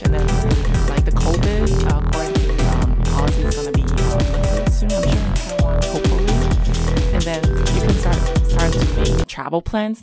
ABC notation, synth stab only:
X:1
M:4/4
L:1/8
Q:"Swing 16ths" 1/4=130
K:Em
V:1 name="Synth stab"
z [G,B,EG] z [G,B,EG] z4 | z [G,B,EG]2 [G,B,EG] z4 | z [G,B,EG] z [G,B,EG] z4 | z [G,B,EG]2 [G,B,EG] z4 |
z [G,B,EG] z [G,B,EG] z4 |]